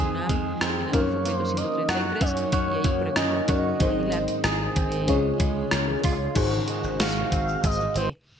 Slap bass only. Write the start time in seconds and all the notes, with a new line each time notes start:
Already playing: F2
0.29 F2
0.61 F2
0.93 F#2
1.89 F#2
2.21 F#2
2.53 F#2
2.84 F#2
3.17 F#2
3.49 F#2
3.80 G#1
4.44 G#1
4.76 G#1
5.08 C#2
5.40 C#2
5.72 C#2
6.04 C#2
6.36 G#1
6.84 G#1
6.99 G#1
7.32 G#1
7.64 G#1
7.95 G#1